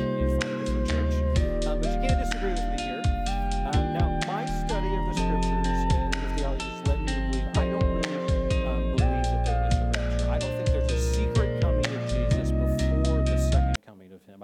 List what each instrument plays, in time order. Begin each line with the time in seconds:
Already playing: tine electric piano C3 G3 A#3 D#4 F4 G4, clean electric guitar C3 A#3 D#4 F4, soft synth lead C5
0.19 sub bass C2
0.41 clean electric guitar A#3, finger snap, closed hi-hat
0.66 sub bass A#1, closed hi-hat
0.88 sub bass D2, clean electric guitar D#4, finger snap, closed hi-hat
1.34 sub bass D#1, tine electric piano D#3 A#3 F4 F#4, clean electric guitar D#3, soft synth lead D5, kick, closed hi-hat
1.39 tine electric piano D5
1.44 tine electric piano G4
1.62 closed hi-hat
1.83 clean electric guitar G3, soft synth lead F5, closed hi-hat
2.09 kick, closed hi-hat
2.31 clean electric guitar D4, finger snap, closed hi-hat
2.57 closed hi-hat
2.78 sub bass F1, clean electric guitar F4, soft synth lead F5, closed hi-hat
3.04 sub bass F1, kick, closed hi-hat
3.26 clean electric guitar G3, soft synth lead G5, closed hi-hat
3.51 closed hi-hat
3.68 tine electric piano D#3, soft synth lead F#5
3.73 sub bass D#1, tine electric piano A#3 F4 G4, clean electric guitar D4, soft synth lead G5, kick, closed hi-hat
3.77 tine electric piano D5
4.00 sub bass D#1, kick
4.21 clean electric guitar G3, finger snap, closed hi-hat
4.47 sub bass D1, closed hi-hat
4.69 sub bass E1, clean electric guitar D4, soft synth lead A#5, closed hi-hat
5.15 sub bass F1, tine electric piano F3 C4 G4 A4, clean electric guitar F3, soft synth lead A5, closed hi-hat
5.20 tine electric piano D#5
5.43 closed hi-hat
5.64 clean electric guitar C4, closed hi-hat
5.90 kick, closed hi-hat
6.12 clean electric guitar D#4, finger snap, closed hi-hat
6.38 closed hi-hat
6.60 sub bass G1, clean electric guitar A4, closed hi-hat
6.85 sub bass G1, kick, closed hi-hat
7.07 clean electric guitar C4, closed hi-hat
7.33 closed hi-hat
7.53 sub bass F1, tine electric piano F3 C4 G4 A4, clean electric guitar D#4, soft synth lead C5, kick, closed hi-hat
7.58 tine electric piano D5
7.81 sub bass F1, kick
8.03 clean electric guitar C4, finger snap, closed hi-hat
8.28 sub bass G1, kick, closed hi-hat
8.50 sub bass A1, clean electric guitar D#4, kick, closed hi-hat
8.96 sub bass A#1, tine electric piano A#2 A#3 G#4 C5, clean electric guitar A#2, soft synth lead G5, kick, closed hi-hat
9.01 tine electric piano D5
9.24 closed hi-hat
9.46 clean electric guitar F3, soft synth lead F5, closed hi-hat
9.71 kick, closed hi-hat
9.93 clean electric guitar G#3, soft synth lead D5, finger snap, closed hi-hat
10.19 closed hi-hat
10.41 sub bass C2, clean electric guitar D4, soft synth lead C5, closed hi-hat
10.66 sub bass C2, kick, closed hi-hat
10.89 clean electric guitar F3, soft synth lead A#4, closed hi-hat
11.14 closed hi-hat
11.34 sub bass A#1, tine electric piano A#2 A#3 G#4 C5, clean electric guitar G#3, kick, closed hi-hat
11.39 tine electric piano D5
11.62 sub bass A#1, soft synth lead C5, kick
11.83 clean electric guitar F3, soft synth lead D5, finger snap, closed hi-hat
12.09 sub bass G#1, closed hi-hat
12.30 sub bass C2, tine electric piano C3 G3 A#3 D#4 F4, clean electric guitar C3, soft synth lead D#5, kick, closed hi-hat
12.34 tine electric piano C#5
12.41 tine electric piano D#5
12.79 sub bass C2, clean electric guitar C3, soft synth lead D#5, closed hi-hat
13.05 closed hi-hat
13.26 clean electric guitar F3, closed hi-hat
13.52 soft synth lead F5, kick, closed hi-hat